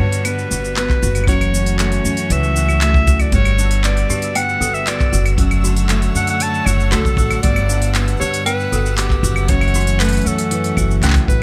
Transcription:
Already playing: D3 G3 B3 F#4
0.00 G2 D4 C#5
0.12 open hi-hat, cabasa
0.25 B3 B4, open hi-hat, cabasa, claves
0.38 cabasa
0.51 G1 F#4, cabasa
0.65 cabasa
0.77 B3 B4, clap, cabasa
0.90 kick, clap, cabasa
1.03 F#1 F#4, cabasa
1.15 open hi-hat, cabasa, claves
1.24 E3 C#4, kick, claves
1.28 F#2 A3 F#4 C#5, open hi-hat, cabasa
1.33 claves
1.41 open hi-hat, cabasa, claves
1.54 C#4, cabasa
1.66 open hi-hat, cabasa
1.79 A3 C#5, clap, open hi-hat, cabasa
1.92 open hi-hat, cabasa
2.05 F#2 C#4, cabasa
2.17 open hi-hat, cabasa
2.30 C#2 E3 E5, open hi-hat, cabasa
2.44 cabasa
2.56 F#4, cabasa
2.69 cabasa, claves
2.81 A3 E5, clap, open hi-hat, cabasa
2.94 kick, cabasa
3.07 F#4, kick, cabasa
3.20 D5, open hi-hat, cabasa, claves
3.32 G1 D3 G3 B3 F#4 C#5 E6, kick, open hi-hat, cabasa
3.45 open hi-hat, cabasa, claves
3.58 D4, cabasa
3.71 open hi-hat, cabasa
3.84 B3 D5, clap, open hi-hat, cabasa
3.97 open hi-hat, cabasa
4.10 G2 D4 G4, cabasa
4.22 open hi-hat, cabasa
4.35 B3 F#5 G5, open hi-hat, cabasa, claves
4.49 cabasa
4.60 G1 F#4 A4, cabasa
4.74 E5, cabasa
4.87 B3 D5, clap, open hi-hat, cabasa
5.00 kick, clap, cabasa
5.12 F#1 F#4, cabasa
5.26 open hi-hat, cabasa, claves
5.38 F#2 A3 F#4 C#5 F#5, kick, open hi-hat, cabasa
5.51 open hi-hat, cabasa, claves
5.64 D4 F#4, cabasa
5.76 open hi-hat, cabasa
5.89 A3, clap, open hi-hat, cabasa
6.02 open hi-hat, cabasa
6.15 F#2 D4 F#5, cabasa
6.27 F#5, open hi-hat, cabasa
6.40 F#3 A5, open hi-hat, cabasa
6.54 cabasa
6.66 F#1 F#4 C#5, cabasa, claves
6.80 cabasa
6.92 C#2 A3 F#4 A4, clap, open hi-hat
7.05 kick, cabasa
7.17 A1 F#4, kick, cabasa
7.31 open hi-hat, cabasa, claves
7.43 G1 G3 B3 F#4 D5, kick, open hi-hat, cabasa
7.56 open hi-hat, cabasa, claves
7.70 D4, cabasa
7.82 open hi-hat, cabasa
7.95 B3, clap, open hi-hat, cabasa
8.08 open hi-hat, cabasa
8.17 G2 D4 G4 C#5, cabasa
8.21 cabasa
8.26 cabasa
8.34 open hi-hat, cabasa
8.46 B3 B4 G5, open hi-hat, cabasa, claves
8.60 cabasa
8.72 G1 F#4 A4, cabasa
8.86 cabasa
8.97 B3 G4, clap, open hi-hat, cabasa
9.10 kick, clap, cabasa
9.23 F#1 F#4, cabasa
9.36 cabasa, claves
9.48 F#2 E3 A3 C#4 F#4 C#5, kick, open hi-hat, cabasa
9.61 open hi-hat, cabasa, claves
9.68 open hi-hat
9.74 C#4 F#4, open hi-hat, cabasa
9.80 open hi-hat
9.87 open hi-hat, cabasa
10.00 A3 B4, clap, open hi-hat, cabasa
10.04 open hi-hat
10.08 open hi-hat
10.13 open hi-hat, cabasa
10.17 open hi-hat
10.21 open hi-hat
10.26 F#2 C#4 A4, cabasa
10.38 open hi-hat, cabasa
10.51 E3, open hi-hat
10.64 open hi-hat, cabasa
10.77 F#1 F#4, kick, cabasa, claves
10.91 cabasa
11.02 C#2 A3 C#4, clap, open hi-hat, cabasa
11.05 clap
11.08 clap
11.10 clap
11.13 kick, clap, open hi-hat, cabasa
11.28 A1 F#4 B4, kick, cabasa

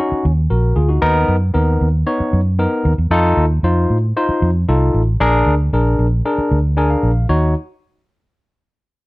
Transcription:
Already playing: C#4
0.00 D#4 F#4
0.12 muted fingered electric bass stroke
0.25 D#2
0.50 A#1 F#4 A#4
0.76 D2 F4 G#4
0.89 D#4 F#4
1.02 D#2 B3 D#4 A#4
1.28 F#2
1.54 D#2 B3 D#4 A#4
1.81 D#2
2.06 B3 D#4 C#5
2.20 muted fingered electric bass stroke
2.33 F#2
2.59 B3 D#4 A#4
2.85 D#2
2.98 E2
3.11 F2 D#4 F4 A4
3.37 D#2
3.63 F2 D#4 F4 C5
3.90 A2
4.17 D#4 F4 C5
4.29 muted fingered electric bass stroke
4.42 F2
4.69 C2 D#4 F4 A4
4.94 A1
5.20 A#1 D4 G#4 A#4
5.46 D2
5.73 A#1 D4 G#4 A#4
5.99 A#1
6.25 D4 G#4 A#4
6.38 muted fingered electric bass stroke
6.51 D2
6.77 D4 G#4 A#4 G#5
6.90 F5
7.03 A#1
7.29 D#2 D#4 F#4 C#5

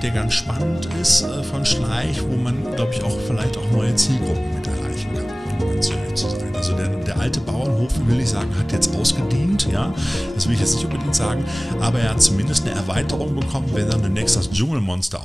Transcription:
Already playing: F1 C3 D#3 G#3 A#3 G#4 F5
0.13 G#3 C4 D#4 F4 F5, kick, cabasa
0.29 cabasa
0.46 F1, cabasa
0.58 G#3 C4 D#4 F4 C5, cabasa
0.77 cabasa
0.91 finger snap, cabasa
1.08 F1
1.21 G#3 C4 D#4 F4 D#5, cabasa
1.40 cabasa
1.54 cabasa
1.69 C2 G#3 C4 D#4 F4 C5
1.85 cabasa
2.02 D#2, cabasa
2.15 G#1 G#3 C4 D#4 F#4 A#4, kick, cabasa
2.47 G#1, cabasa
2.62 G#3 C4 D#4 F#4 D#5, cabasa
2.73 C#5
2.79 C5, cabasa
2.96 G#1, cabasa
3.08 G#3 C4 D#4 F#4 A#4, kick, cabasa
3.27 cabasa
3.41 A#4, finger snap, kick, cabasa
3.58 G#1
3.71 G#3 C4 D#4 F#4 C5, cabasa
3.89 cabasa
4.04 cabasa
4.19 D#2 G#3 C4 D#4 F#4 A#4
4.35 F#4, kick, cabasa
4.51 F#1, cabasa
4.65 G#1 G#3 C4 D#4 F#4 A#4, kick, cabasa
4.97 G#1, cabasa
5.13 G#3 C4 D#4 F#4 D#5, kick, cabasa
5.29 G#4, cabasa
5.45 G#1, cabasa
5.59 G#3 C4 D#4 F#4 A#4, cabasa
5.77 cabasa
5.91 finger snap, cabasa
6.08 G#1
6.21 G#3 C4 D#4 F#4 C5, cabasa
6.39 cabasa
6.53 D#5, cabasa
6.69 F#1 G#3 C4 D#4 F#4 A#4
6.84 G#2, cabasa
7.02 D#2, cabasa
7.14 D#2 F#3 A#3 C#4 D#4 F4 A#4, kick, cabasa
7.33 A#4, low conga
7.47 D#2 F4, cabasa
7.63 F#3 C#4 D#4 F4 C#5, cabasa
7.78 C#4, cabasa
7.95 D#2, high conga, cabasa
8.08 F#3 C#4 D#4 F4 A#4, kick, low conga, cabasa
8.27 A#4, cabasa
8.41 F4, finger snap, kick, cabasa
8.58 D#2
8.70 F#3 C#4 D#4 F4 C5, high conga, cabasa
8.90 cabasa
9.04 C#4, cabasa
9.20 A#1 F#3 C#4 D#4 F4 A#4
9.35 F4, kick, low conga, cabasa
9.51 C#2, high conga, cabasa
9.65 D#2 F#3 C#4 D#4 F4 A#4, kick, cabasa
9.83 low conga
9.97 D#2 C#4, cabasa
10.13 F#3 C#4 D#4 F4 A#4 C#5, kick, cabasa
10.28 F4, cabasa
10.45 D#2, high conga, cabasa
10.59 F#3 C#4 D#4 F4 A#4, low conga, cabasa
10.77 cabasa
10.91 C#4, finger snap, cabasa
11.08 D#2 A#4
11.22 F#3 C#4 D#4 F4 C5, high conga, cabasa
11.40 cabasa
11.53 C#4, cabasa
11.70 A#1 F#3 C#4 D#4 F4 A#4
11.84 C#4, low conga, cabasa
12.01 C#2 A#4, high conga, cabasa
12.15 D#2 F#3 C#4 D#4 F4 A#4, kick, cabasa
12.34 low conga
12.47 D#2 C#4, cabasa
12.63 F#3 C#4 D#4 F4 C#5, cabasa
12.78 C#4, cabasa
12.95 D#2 A#4, high conga, cabasa
13.09 F#3 C#4 D#4 F4 A#4, kick, low conga, cabasa
13.27 cabasa
13.41 C#4, finger snap, kick, cabasa
13.58 D#2
13.71 F#3 C#4 D#4 F4 C5, high conga, cabasa
13.89 A#4, cabasa
14.03 F4, cabasa
14.20 A#1 F#3 C#4 D#4 F4 A#4
14.35 C#4, kick, low conga, cabasa
14.52 C#2, high conga, cabasa

